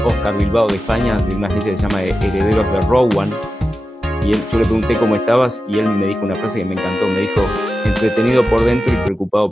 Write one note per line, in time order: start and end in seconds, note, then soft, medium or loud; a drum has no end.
0.00 0.15 G#4 medium
0.00 0.15 C#5 medium
0.09 0.24 C#2 loud
0.09 1.00 C#4 medium
0.09 0.38 F4 medium
0.09 0.98 F4 medium
0.09 0.38 C5 medium
0.09 1.00 C5 medium
0.09 0.38 D#5 loud
0.09 1.00 D#5 medium
0.09 kick loud
0.09 closed hi-hat medium
0.40 0.54 D#2 loud
0.40 kick medium
0.40 closed hi-hat medium
0.59 closed hi-hat medium
0.69 muted fingered electric bass stroke soft
0.69 snare loud
0.69 clap medium
0.69 closed hi-hat medium
0.89 0.98 C2 medium
0.89 1.06 F4 medium
0.89 1.06 C5 medium
0.89 1.06 D#5 medium
0.99 1.37 F1 loud
0.99 2.48 G#3 medium
0.99 2.48 F4 medium
0.99 1.89 G4 medium
0.99 1.90 D#5 medium
0.99 closed hi-hat medium
1.19 kick loud
1.19 closed hi-hat soft
1.30 closed hi-hat medium
1.49 1.58 F2 medium
1.49 1.66 G4 medium
1.49 1.66 G#4 medium
1.49 1.67 D#5 medium
1.61 closed hi-hat medium
1.79 1.88 F1 medium
1.79 kick medium
1.79 closed hi-hat medium
1.91 snare loud
1.91 clap medium
1.91 closed hi-hat medium
2.10 2.19 G#1 medium
2.10 2.21 G#4 medium
2.10 2.21 F5 medium
2.21 2.35 F2 medium
2.21 2.40 A#4 medium
2.21 2.39 G5 medium
2.21 kick medium
2.21 open hi-hat medium
2.40 2.49 E2 loud
2.40 2.69 C5 medium
2.40 2.69 G#5 medium
2.40 closed hi-hat medium
2.51 2.75 D#2 loud
2.51 4.00 C#4 medium
2.51 2.80 F4 medium
2.51 4.00 F4 medium
2.51 2.80 G#4 medium
2.51 4.01 G#4 medium
2.51 2.80 C#5 medium
2.51 4.01 D#5 medium
2.51 kick loud
2.51 closed hi-hat medium
2.82 2.96 D#2 loud
2.82 kick medium
2.82 closed hi-hat medium
3.00 closed hi-hat soft
3.12 3.27 D#3 medium
3.12 snare loud
3.12 clap medium
3.12 closed hi-hat medium
3.31 3.48 F4 medium
3.31 3.48 G#4 medium
3.31 3.48 C#5 medium
3.43 muted fingered electric bass stroke soft
3.43 closed hi-hat medium
3.61 3.70 D#3 loud
3.61 kick loud
3.61 closed hi-hat soft
3.73 closed hi-hat medium
4.03 4.26 D#2 medium
4.03 4.93 C#4 medium
4.03 4.25 F4 medium
4.03 4.93 F4 medium
4.03 4.25 G#4 medium
4.03 4.95 G#4 soft
4.03 4.25 C#5 medium
4.03 4.94 D#5 medium
4.03 closed hi-hat medium
4.22 kick medium
4.22 closed hi-hat medium
4.34 snare loud
4.34 clap medium
4.34 closed hi-hat medium
4.52 4.69 F4 medium
4.52 4.69 G#4 medium
4.52 4.69 C#5 medium
4.52 kick medium
4.64 4.78 F2 medium
4.64 kick medium
4.64 open hi-hat medium
4.82 4.91 D2 medium
4.82 4.93 F4 medium
4.82 4.99 G#4 medium
4.82 5.00 C#5 medium
4.82 closed hi-hat medium
4.94 5.85 C#4 medium
4.94 5.22 F4 medium
4.94 5.84 F4 medium
4.94 5.23 C5 medium
4.94 5.85 C5 medium
4.94 5.23 D#5 loud
4.94 5.85 D#5 medium
5.73 5.90 F4 medium
5.73 5.90 C5 medium
5.73 5.90 D#5 medium
5.85 6.76 G#3 medium
5.85 6.76 F4 medium
5.85 6.76 G4 medium
5.85 6.76 D#5 medium
6.34 6.51 F3 medium
6.34 6.51 G4 medium
6.34 6.51 G#4 medium
6.34 6.51 D#5 medium
6.76 7.37 C4 medium
6.76 7.37 E4 medium
6.76 7.37 A#4 medium
6.76 7.40 A#4 loud
6.76 7.37 C#5 medium
7.36 7.51 F1 loud
7.36 9.08 G#3 medium
7.36 9.08 D#4 medium
7.36 9.08 F4 medium
7.36 7.65 G4 loud
7.36 7.65 G#4 medium
7.36 7.70 G#4 loud
7.36 9.08 C5 medium
7.36 7.65 D#5 loud
7.36 9.08 G5 medium
7.36 kick loud
7.36 closed hi-hat medium
7.36 crash loud
7.56 snare medium
7.67 8.31 C5 loud
7.67 closed hi-hat medium
7.67 tambourine medium
7.85 7.94 G#1 loud
7.85 kick loud
7.85 closed hi-hat soft
7.97 snare loud
7.97 clap medium
7.97 closed hi-hat medium
7.97 tambourine loud
8.16 8.33 G4 medium
8.16 8.33 G#4 medium
8.16 8.33 D#5 medium
8.28 8.58 A#4 loud
8.28 muted fingered electric bass stroke soft
8.28 open hi-hat medium
8.28 tambourine medium
8.46 8.55 A#1 medium
8.46 closed hi-hat medium
8.58 8.72 C2 medium
8.58 9.08 A#4 loud
8.58 closed hi-hat medium
8.58 tambourine medium
8.88 9.03 F2 loud
8.88 9.08 G4 medium
8.88 9.08 G#4 medium
8.88 9.08 D#5 medium
8.88 kick loud
8.88 closed hi-hat medium
8.88 tambourine medium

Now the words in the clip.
Oscar Bilbao de España, de una agencia que se llama Herederos de Rowan. Y él, yo le pregunté cómo estabas y él me dijo una frase que me encantó. Me dijo, entretenido por dentro y preocupado